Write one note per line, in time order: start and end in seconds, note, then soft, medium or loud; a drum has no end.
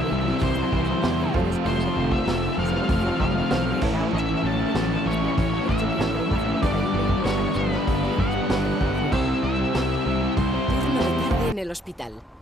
0.00 0.41 C3 medium
0.00 0.10 G3 medium
0.00 0.11 C4 loud
0.00 0.12 E4 medium
0.00 0.17 E4 medium
0.00 0.17 G4 medium
0.00 0.18 C5 medium
0.00 0.39 E5 loud
0.10 0.32 C2 medium
0.10 0.57 E3 medium
0.10 0.28 G3 medium
0.10 0.26 C4 medium
0.10 0.25 E4 medium
0.26 0.58 G3 medium
0.26 0.57 C4 medium
0.26 0.54 E4 medium
0.26 snare soft
0.42 0.62 C2 medium
0.42 1.31 C5 medium
0.42 kick loud
0.42 open hi-hat medium
0.56 0.72 G3 medium
0.56 0.73 C4 medium
0.56 0.74 E4 medium
0.72 0.93 C2 medium
0.72 1.02 E3 medium
0.72 0.88 G3 medium
0.72 0.87 C4 medium
0.72 0.85 E4 medium
0.72 kick medium
0.86 1.03 G3 medium
0.86 1.03 C4 medium
0.86 1.04 E4 medium
1.02 1.24 E2 medium
1.02 1.32 C3 loud
1.02 1.32 E3 loud
1.02 1.33 G3 medium
1.02 1.33 C4 medium
1.02 1.34 E4 medium
1.02 1.34 E4 loud
1.02 1.35 G4 medium
1.02 1.34 C5 medium
1.02 snare loud
1.02 open hi-hat medium
1.33 1.55 F1 medium
1.33 1.63 F3 medium
1.33 1.53 A3 medium
1.33 1.50 C4 loud
1.33 2.33 F4 medium
1.33 1.49 F4 loud
1.33 2.34 A4 medium
1.33 2.34 C5 loud
1.33 kick loud
1.50 1.65 A3 medium
1.50 1.66 C4 medium
1.50 1.67 F4 medium
1.65 1.86 F1 medium
1.65 1.94 F3 loud
1.65 1.82 A3 loud
1.65 1.80 C4 loud
1.65 1.78 F4 loud
1.65 2.14 C5 medium
1.65 open hi-hat medium
1.79 1.96 A3 medium
1.79 1.96 C4 medium
1.79 1.97 F4 medium
1.95 2.17 F1 medium
1.95 2.25 F3 medium
1.95 2.27 A3 medium
1.95 2.27 C4 medium
1.95 2.28 F4 medium
2.11 2.27 A3 medium
2.11 2.27 C4 medium
2.11 2.28 F4 medium
2.11 2.58 E5 loud
2.11 kick medium
2.26 2.48 F1 medium
2.26 2.56 F3 loud
2.26 2.59 A3 loud
2.26 2.59 C4 loud
2.26 2.60 F4 loud
2.26 snare loud
2.26 open hi-hat medium
2.58 2.78 F1 medium
2.58 3.05 F3 medium
2.58 2.75 A3 medium
2.58 2.74 C4 medium
2.58 2.72 F4 medium
2.58 3.20 F5 loud
2.73 3.05 A3 medium
2.73 3.04 C4 medium
2.73 3.02 F4 medium
2.73 snare soft
2.89 3.09 F1 medium
2.89 kick loud
2.89 open hi-hat medium
3.04 3.20 A3 medium
3.04 3.20 C4 medium
3.04 3.21 F4 medium
3.19 3.40 F1 medium
3.19 3.49 F3 medium
3.19 3.36 A3 medium
3.19 3.35 C4 medium
3.19 3.33 F4 medium
3.19 3.79 F5 loud
3.19 kick medium
3.35 3.50 A3 medium
3.35 3.51 C4 medium
3.35 3.52 F4 medium
3.50 3.72 B1 medium
3.50 3.80 F3 loud
3.50 3.81 A3 loud
3.50 3.81 C4 loud
3.50 3.82 F4 medium
3.50 3.81 F4 loud
3.50 3.81 A4 medium
3.50 3.83 C5 medium
3.50 snare loud
3.50 open hi-hat medium
3.80 4.03 A1 medium
3.80 4.11 A2 medium
3.80 4.12 E3 loud
3.80 3.99 A3 loud
3.80 3.98 C#4 medium
3.80 4.81 E4 medium
3.80 3.96 E4 loud
3.80 4.82 A4 medium
3.80 4.82 C#5 medium
3.80 kick loud
3.80 crash loud
3.97 4.13 A3 medium
3.97 4.14 C#4 medium
3.97 4.14 E4 medium
4.12 4.33 A1 loud
4.12 4.59 A2 loud
4.12 4.42 E3 loud
4.12 4.30 A3 loud
4.12 4.29 C#4 loud
4.12 4.27 E4 loud
4.12 4.46 E5 loud
4.28 4.44 A3 medium
4.28 4.45 C#4 medium
4.28 4.46 E4 medium
4.43 4.64 A1 medium
4.43 4.75 E3 medium
4.43 4.76 A3 medium
4.43 4.77 C#4 medium
4.43 4.78 E4 medium
4.43 5.10 A5 loud
4.60 4.75 A3 medium
4.60 4.76 C#4 medium
4.60 4.76 E4 medium
4.75 4.95 A1 medium
4.75 5.38 A2 medium
4.75 5.06 E3 loud
4.75 5.07 A3 loud
4.75 5.08 C#4 loud
4.75 snare loud
4.75 open hi-hat medium
4.79 5.09 E4 loud
5.06 5.26 A1 medium
5.06 5.53 E3 medium
5.06 5.24 A3 medium
5.06 5.23 C#4 medium
5.06 5.36 C#5 medium
5.10 5.21 E4 medium
5.23 5.55 A3 medium
5.23 5.54 C#4 medium
5.23 5.52 E4 medium
5.38 5.58 A1 medium
5.38 5.68 C#5 loud
5.38 kick loud
5.38 open hi-hat medium
5.53 5.69 A3 medium
5.53 5.70 C#4 medium
5.53 5.71 E4 medium
5.68 5.89 A1 medium
5.68 6.00 E3 medium
5.68 5.87 A3 medium
5.68 5.85 C#4 medium
5.68 5.84 E4 medium
5.68 6.62 E5 loud
5.68 kick medium
5.85 6.01 A3 medium
5.85 6.02 C#4 medium
5.85 6.02 E4 medium
5.99 6.20 A1 loud
5.99 6.61 A2 medium
5.99 6.31 E3 loud
5.99 6.32 A3 loud
5.99 6.49 E4 medium
5.99 6.50 A4 medium
5.99 6.50 C#5 medium
5.99 snare loud
5.99 open hi-hat medium
6.03 6.33 C#4 loud
6.03 6.34 E4 loud
6.31 6.51 A1 medium
6.31 6.61 E3 medium
6.31 6.50 A3 medium
6.31 6.48 C#4 medium
6.31 6.46 E4 medium
6.31 kick medium
6.48 6.63 A3 medium
6.48 6.62 C#4 medium
6.48 6.61 E4 medium
6.62 6.83 G1 medium
6.62 7.09 G2 loud
6.62 6.92 D3 loud
6.62 6.81 G3 loud
6.62 6.79 B3 loud
6.62 7.62 D4 medium
6.62 6.77 D4 medium
6.62 7.62 G4 medium
6.62 7.62 B4 medium
6.62 7.21 D5 loud
6.62 kick loud
6.62 open hi-hat medium
6.78 6.94 G3 medium
6.78 6.94 B3 medium
6.78 6.95 D4 medium
6.93 7.14 G1 loud
6.93 7.24 D3 medium
6.93 7.25 G3 medium
6.93 7.25 B3 medium
6.93 7.26 D4 medium
7.09 7.26 G3 medium
7.09 7.26 B3 medium
7.09 7.27 D4 medium
7.09 kick medium
7.24 7.45 G1 loud
7.24 7.87 G2 loud
7.24 7.54 D3 medium
7.24 7.56 G3 medium
7.24 7.56 B3 loud
7.24 7.57 D4 loud
7.24 7.53 C#5 loud
7.24 snare loud
7.24 open hi-hat medium
7.55 7.76 G1 medium
7.55 8.02 D3 medium
7.55 7.73 G3 medium
7.55 7.72 B3 medium
7.55 7.70 D4 medium
7.55 8.20 B4 medium
7.71 8.04 G3 medium
7.71 8.02 B3 medium
7.71 8.00 D4 medium
7.71 snare soft
7.87 8.08 G1 medium
7.87 kick loud
7.87 open hi-hat medium
8.02 8.18 G3 medium
8.02 8.19 B3 medium
8.02 8.20 D4 medium
8.18 8.39 G1 medium
8.18 8.49 D3 medium
8.18 8.36 G3 medium
8.18 8.35 B3 medium
8.18 8.33 D4 medium
8.18 9.15 F#5 loud
8.18 kick medium
8.34 8.50 G3 medium
8.34 8.50 B3 medium
8.34 8.51 D4 medium
8.49 8.70 G1 medium
8.49 9.10 G2 medium
8.49 8.79 D3 loud
8.49 8.80 G3 loud
8.49 8.81 B3 loud
8.49 8.99 D4 medium
8.49 8.82 D4 loud
8.49 9.00 G4 medium
8.49 9.00 B4 medium
8.49 snare loud
8.49 open hi-hat medium
8.80 9.01 G1 medium
8.80 9.10 D3 medium
8.80 8.98 G3 medium
8.80 8.96 B3 medium
8.80 8.94 D4 medium
8.80 kick medium
8.95 9.11 G3 medium
8.95 9.10 B3 medium
8.95 9.10 D4 medium
9.11 9.32 C2 loud
9.11 9.41 C3 loud
9.11 9.29 G3 loud
9.11 9.28 C4 loud
9.11 10.12 E4 medium
9.11 9.25 E4 loud
9.11 10.12 G4 medium
9.11 10.13 C5 medium
9.11 9.43 E5 loud
9.11 kick loud
9.11 crash loud
9.27 9.42 G3 medium
9.27 9.43 C4 medium
9.27 9.44 E4 medium
9.42 9.64 C2 loud
9.42 9.72 C3 medium
9.42 9.73 G3 medium
9.42 9.75 C4 medium
9.42 9.75 E4 medium
9.42 10.33 E5 loud
9.57 9.72 G3 medium
9.57 9.75 C4 medium
9.57 9.74 E4 medium
9.73 9.95 C2 medium
9.73 10.03 C3 medium
9.73 10.04 G3 medium
9.73 10.05 C4 loud
9.73 10.06 E4 loud
9.73 snare loud
9.73 open hi-hat medium
10.04 10.26 C2 medium
10.04 10.52 C3 medium
10.04 10.22 G3 medium
10.04 10.21 C4 medium
10.04 10.19 E4 medium
10.20 10.54 G3 medium
10.20 10.52 C4 medium
10.20 10.50 E4 medium
10.37 10.58 C2 loud
10.37 11.27 C5 medium
10.37 kick loud
10.37 open hi-hat medium
10.52 10.68 G3 medium
10.52 10.69 C4 medium
10.52 10.70 E4 medium
10.68 10.89 C2 medium
10.68 10.97 C3 medium
10.68 10.85 G3 medium
10.68 10.84 C4 medium
10.68 10.82 E4 medium
10.68 kick medium
10.83 10.98 G3 medium
10.83 11.00 C4 medium
10.83 11.00 E4 medium
10.98 11.21 E2 medium
10.98 11.28 C3 medium
10.98 11.29 G3 medium
10.98 11.30 C4 loud
10.98 11.30 E4 medium
10.98 11.30 E4 loud
10.98 11.31 G4 medium
10.98 11.30 C5 medium
10.98 snare loud
10.98 open hi-hat medium
11.29 11.51 F1 medium
11.29 11.52 F3 medium
11.29 11.47 A3 loud
11.29 11.45 C4 loud
11.29 11.52 F4 medium
11.29 11.44 F4 loud
11.29 11.52 A4 medium
11.29 11.52 C5 loud
11.29 kick loud
11.45 11.52 A3 medium
11.45 11.52 C4 medium
11.45 11.52 F4 medium